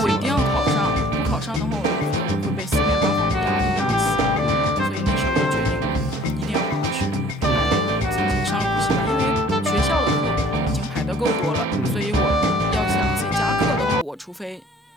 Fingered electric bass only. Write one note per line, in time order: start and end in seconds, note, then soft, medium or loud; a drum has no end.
0.07 0.35 G2 medium
0.37 0.53 C2 loud
0.67 0.82 D3 loud
0.83 1.10 A1 medium
1.12 1.40 D2 loud
1.41 muted fingered electric bass stroke soft
1.54 1.82 D2 medium
2.01 2.13 D3 loud
2.30 2.58 G2 loud
2.59 muted fingered electric bass stroke soft
2.73 3.00 D2 loud
3.02 3.17 G2 loud
3.19 3.46 A1 loud
3.47 3.87 G2 loud
3.90 4.17 A1 loud
4.19 4.34 A1 loud
4.36 4.75 D2 medium
4.77 5.05 G2 medium
5.07 5.22 C2 medium
5.36 5.52 D3 medium
5.54 5.81 A1 loud
5.84 6.11 D2 loud
6.26 6.53 D2 loud
6.72 6.83 D3 medium
7.01 7.28 G2 medium
7.29 muted fingered electric bass stroke soft
7.43 7.70 D2 loud
7.71 7.87 G2 loud
7.89 8.16 A1 loud
8.18 8.58 G2 loud
8.60 8.87 A1 loud
8.89 9.05 A1 loud
9.05 9.45 D2 medium
9.49 9.76 G2 medium
9.78 9.93 C2 loud
10.08 10.23 D3 medium
10.24 10.51 A1 medium
10.54 10.81 D2 loud
10.84 muted fingered electric bass stroke soft
10.96 11.23 D2 medium
11.43 11.54 D3 medium
11.72 11.99 G2 medium
12.00 muted fingered electric bass stroke soft
12.14 12.41 D2 loud
12.42 12.58 G2 loud
12.60 12.87 A1 loud
12.89 13.29 G2 loud
13.30 13.58 A1 medium
13.61 13.75 A1 loud
13.76 14.01 D2 medium